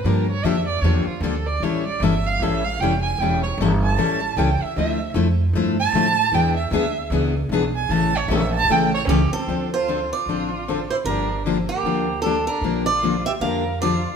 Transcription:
X:1
M:4/4
L:1/8
Q:"Swing" 1/4=153
K:Aphr
V:1 name="Violin"
B ^c e d c F A d | ^c d e f e f g ^g | g ^c z a3 g e | e2 z3 a3 |
g e e2 z3 ^g | a ^c e a g c ^C =C- | [K:Dm] C F2 F4 E | D2 z B,3 D D- |
D F2 G B2 F2 |]
V:2 name="Steel-string acoustic guitar"
z8 | z8 | z8 | z8 |
z8 | z6 G A- | [K:Dm] A c2 d4 c | B2 z G3 A B- |
B d2 e f2 d2 |]
V:3 name="Steel-string acoustic guitar"
[D,F,B,DG] z [D,F,B,DG] z [D,F,B,DG] z [D,F,B,DG] z | [E,G,^CEA] z [E,G,CEA] z [E,G,CEA] z [E,G,CEA] z | [E,G,^CEA] z [E,G,CEA] z [E,G,CEA] z [E,G,CEA] z | [D,F,A,E] z [D,F,A,E] z [D,F,A,E] z [D,F,A,E] z |
[E,=B,D^G] z [E,B,DG] z [E,B,DG] z [E,B,DG] z | [^C,E,A,^CA] z [C,E,A,CA] z [C,E,A,CA] z [C,E,A,CA] z | [K:Dm] [D,F,CDA] z [D,F,CDA] z [D,F,CDA] z [D,F,CDA] z | [D,F,B,DG] z [D,F,B,DG] z [D,F,B,DG] z [D,F,B,DG] z |
[D,F,B,DG] z [D,F,B,DG] z [D,F,B,DG] z [D,F,B,DG] z |]
V:4 name="Upright bass" clef=bass
G,,2 F,,2 E,, z D,,2 | A,,,2 G,,,2 A,,,2 F,,,2 | E,,,2 G,,,2 A,,,2 ^C,, z | D,,2 F,,2 G,,2 A,,2 |
E,,2 D,,2 ^C,,2 =B,,,2 | A,,,2 B,,,2 A,,,2 ^C,, z | [K:Dm] D,,4 A,,,4 | G,,,4 D,,4 |
B,,,4 F,,4 |]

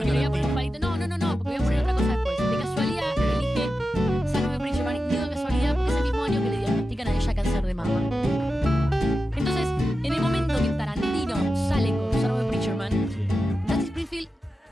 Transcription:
X:1
M:4/4
L:1/16
Q:"Swing" 1/4=154
K:Amix
V:1 name="Tenor saxophone"
^G,8 z6 C2 | D2 F2 A2 c2 d2 F2 A2 c2 | d2 c2 B2 _B2 (3A2 F2 D2 =B,2 C2 | D6 C2 (3B,2 D2 F2 B2 A2 |
G6 z8 z2 | C2 B,2 C2 D2 E2 G4 z2 | F4 z2 E2 E2 D4 z2 | F2 E2 C4 A,8- |
A,8 z8 |]
V:2 name="Steel-string acoustic guitar"
[C,^G,B,E^G]2 z2 [C,G,B,EG] z3 [F,DE^A]2 z2 [F,DEA] z3 | [B,,F,A,DFB]2 z2 [B,,F,A,DFB] z3 [B,,F,A,DFB]2 z2 [B,,F,A,DFB] z3 | [B,,F,A,DFB]2 z2 [B,,F,A,DFB] z3 [B,,F,A,DFB]2 z2 [B,,F,A,DFB] z3 | [E,B,D^GB]2 z2 [E,B,DGB] z3 [E,B,DGB]2 z2 [E,B,DGB] z3 |
[E,G,CEA]2 z2 [E,G,CEA] z3 [E,B,D^GB]2 z2 [E,B,DGB] z3 | [E,G,CEA]2 z2 [E,G,CEA] z3 [E,G,CEA]2 z2 [E,G,CEA] z3 | [D,A,=CFA]2 z2 [D,A,CFA] z3 [D,A,CFA]2 z2 [D,A,CFA] z3 | [E,G,CEA]2 z2 [E,G,CEA] z3 [E,G,CEA]2 z2 [E,G,CEA] z3 |
[E,G,CEA]2 z2 [E,G,CEA] z3 [E,G,CEA]2 z2 [E,G,CEA] z3 |]
V:3 name="Steel-string acoustic guitar"
[C,E,B,C^G]2 z2 [C,E,B,CG] z3 [E,^A,DF]2 z2 [E,A,DF] z3 | [B,,F,A,DF]2 z2 [B,,F,A,DF] z3 [B,,F,A,DF]2 z2 [B,,F,A,DF] z3 | [B,,F,A,DF]2 z2 [B,,F,A,DF] z3 [B,,F,A,DF]2 z2 [B,,F,A,DF] z3 | [E,B,D^G]2 z2 [E,B,DG] z3 [E,B,DG]2 z2 [E,B,DG] z3 |
[C,E,A,CG]2 z2 [C,E,A,CG] z3 [E,B,D^G]2 z2 [E,B,DG] z3 | [C,E,A,CG]2 z2 [C,E,A,CG] z3 [C,E,A,CG]2 z2 [C,E,A,CG] z3 | [D,A,=CFA]2 z2 [D,A,CFA] z3 [D,A,CFA]2 z2 [D,A,CFA] z3 | [C,E,A,CG]2 z2 [C,E,A,CG] z3 [C,E,A,CG]2 z2 [C,E,A,CG] z3 |
[C,E,A,CG]2 z2 [C,E,A,CG] z3 [C,E,A,CG]2 z2 [C,E,A,CG] z3 |]
V:4 name="Upright bass" clef=bass
C,,8 F,,8 | B,,,8 F,,,8 | B,,,8 F,,,8 | E,,8 B,,,8 |
A,,,8 E,,,8 | A,,,4 B,,,4 C,,4 A,,,4 | D,,4 B,,,4 =C,,4 D,,4 | E,,4 F,,4 G,,4 B,,4 |
A,,4 G,,4 F,,4 E,,4 |]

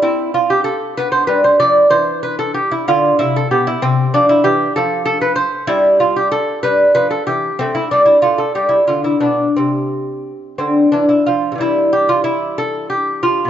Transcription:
X:1
M:6/8
L:1/16
Q:3/8=63
K:C
V:1 name="Lute"
E2 F G A2 B c B c d2 | c2 B A G E F2 E A G E | C2 D E G2 A2 A B c2 | E2 F G A2 B2 B A G2 |
C E D E F A G E F E D2 | C6 C2 D E F2 | E2 G F E2 A2 G2 F2 |]
V:2 name="Lute" clef=bass
C6 B,2 G,2 F,2 | E,6 D,2 C,2 B,,2 | C,2 F,2 E,2 F,6 | G,6 G,2 F,2 E,2 |
A,2 G,2 A,2 G,2 D,2 B,,2 | C,6 D,2 E,2 F,2 | [C,E,G,]12 |]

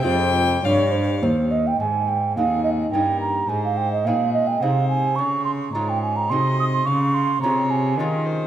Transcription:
X:1
M:3/4
L:1/16
Q:1/4=107
K:Fm
V:1 name="Flute"
c4 d2 c2 c2 e g | [K:Ab] a2 g2 f2 e2 g2 b2 | a f g e f2 e g f2 a2 | d'2 c'2 b g a b c'2 e' c' |
d'2 c'2 b2 a2 z4 |]
V:2 name="Violin"
g4 f6 z2 | [K:Ab] z4 A4 B4 | c4 A4 c4 | d4 d4 e4 |
f4 d4 B2 c2 |]
V:3 name="Lute"
[A,CF]12 | [K:Ab] z4 [A,CE]4 [B,DE]4 | z4 [A,CE]4 [A,CE]4 | z4 [A,DF]4 [A,E_G]4 |
z4 [A,DF]4 [A,DF]4 |]
V:4 name="Lute" clef=bass
F,,4 G,,4 E,,4 | [K:Ab] A,,4 E,,4 G,,4 | A,,4 B,,4 C,4 | D,4 A,,4 C,4 |
D,4 C,4 E,4 |]
V:5 name="Cello" clef=bass
F,,4 G,,4 E,,4 | [K:Ab] A,,4 E,,4 G,,4 | A,,4 B,,4 C,4 | D,4 A,,4 C,4 |
D,4 C,4 E,4 |]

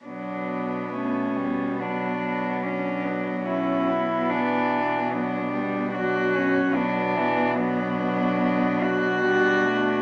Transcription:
X:1
M:4/4
L:1/8
Q:1/4=72
K:Bm
V:1 name="Cello"
B,4 D2 C B, | E2 D2 B,2 F2 | D2 B,2 B, F3 |]
V:2 name="Cello"
D2 C2 B,2 D2 | C B,3 D2 D C | B,2 D4 D2 |]
V:3 name="Cello" clef=bass
F,2 A, G, F, F,3- | F,2 E,2 F, G, F,2 | F, E, F,4 G, A, |]
V:4 name="Cello" clef=bass
B,,8 | B,,8 | B,,8 |]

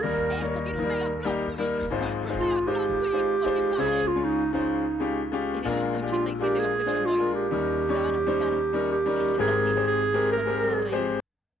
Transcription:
X:1
M:4/4
L:1/16
Q:"Swing" 1/4=128
K:Ab
V:1 name="Clarinet"
B4 B8 z4 | z4 F2 G8- G2 | A2 F2 E2 E8 z2 | z4 F2 G2 A4 F2 G2- |
G12 G4 | A4 A4 B6 z2 |]
V:2 name="Grand piano"
[G,B,EB]2 z [G,B,Ed]2 z [F,G,B,EB]3 z [G,B,EG]2 z [G,B,EB]2 z | [A,EFc]2 z [A,EFc]2 z [A,EFc]3 z [A,EFc]2 z [A,EFc]2 z | [A,DFc]2 z [A,DFd]2 z [A,DFc]3 z [A,DFG]2 z [A,DFG]2 z | [A,=DFB]2 z [A,DFG]2 z [A,DFB]3 z [A,DFc]2 z [A,DFB]2 z |
[G,DEB]2 z [G,DEd]2 z [G,DEc]3 z [G,DEB]2 z [G,DEB]2 z | [A,CGB]2 z [A,CGc]2 z [A,CGB]2 z [A,CGB]3 z [A,CGc]2 z |]
V:3 name="Grand piano" clef=bass
[E,,E,]16 | [A,,,A,,]16 | [D,,D,]16 | [B,,,B,,]16 |
[E,,E,]16 | [A,,,A,,]16 |]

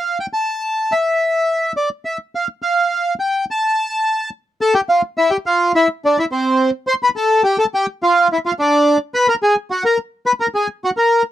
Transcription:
X:1
M:4/4
L:1/16
Q:1/4=106
K:Am
V:1 name="Bandoneon"
f g a4 e6 d2 e2 | f2 f4 g2 a6 z2 | [Aa] [Gg] [Ff]2 [Ee] [Gg] [Ff]2 [Ee]2 [Dd] [Ee] [Cc]3 z | [cc'] [Bb] [Aa]2 [Gg] [Aa] [Gg]2 [Ff]2 [Ee] [Ff] [Dd]3 z |
[Bb] [_B_b] [^G^g]2 [^F^f] [Bb]2 z [=B=b] [_B_b] [Gg]2 [Ff] [Bb]2 z |]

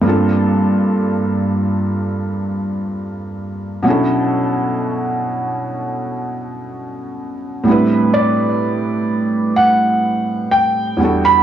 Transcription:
X:1
M:4/4
L:1/16
Q:"Swing 16ths" 1/4=63
K:Ador
V:1 name="Grand piano"
z16 | z16 | z2 d6 f4 g3 b |]
V:2 name="Felt piano"
[G,,_B,CD=FA]16 | [B,,F,^CDEA]16 | [A,,G,B,CDEB]12- [A,,G,B,CDEB]2 [E,,G,B,DFA]2 |]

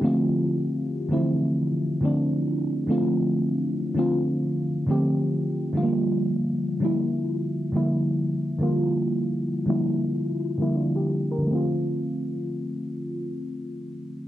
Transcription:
X:1
M:4/4
L:1/16
Q:"Swing 16ths" 1/4=84
K:Dm
V:1 name="FM electric piano"
[EG] z12 z3 | z16 | z16 | z12 [DF] [EG]2 [GB]- |
[GB] z12 z3 |]
V:2 name="FM electric piano"
[D,F,A,CF]4- [D,F,A,CF] z [D,E,F,A,CE]4 z [D,F,A,CD]4 z | [D,F,A,CF]4- [D,F,A,CF] z [D,F,A,CF]4 z [D,F,A,CG]4 z | [D,F,G,A,B,F]4- [D,F,G,A,B,F] z [D,F,G,B,E]4 z [D,F,G,B,E]4 z | [D,F,G,B,F]4- [D,F,G,B,F] z [D,F,G,B,E]4 z [D,F,G,B,E]4 z |
[D,F,A,CF]16 |]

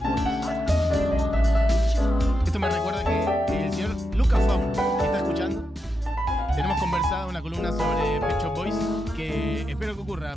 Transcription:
X:1
M:4/4
L:1/16
Q:1/4=140
K:A
V:1 name="Grand piano"
a2 f2 e2 ^d2 =d2 ^d2 e2 e2- | e4 z4 [Gceg]4 [Acea]2 [=Gde=g]2- | [=Gde=g]2 z6 [Aefa]4 [Bfgb]2 [Adf^ga]2- | [Adfga]2 z6 a b g =f ^f g a _b |
b g z6 [B^egb]2 [Aa]2 [Gceg]4- | [Gc^eg]2 z12 z2 |]
V:2 name="Grand piano"
[D,A,C]6 z2 [D,F,G,C]8 | z2 [G,B,C]2 z8 [G,B,C]2 z2 | [=G,DF]6 z2 [G,B,CF]8 | [F,CE]2 z12 z2 |
z6 [G,B,^E]6 z4 | [G,A,E]2 z4 [G,A,E]2 z8 |]
V:3 name="Upright bass" clef=bass
B,,,6 E,,4 B,,,2 A,,,4- | A,,,6 E,,6 E,,4- | E,,6 A,,,4 C,,2 D,,4- | D,,6 A,,,6 C,,4- |
C,,6 G,,,6 F,,,4- | F,,,6 C,,6 C,,4 |]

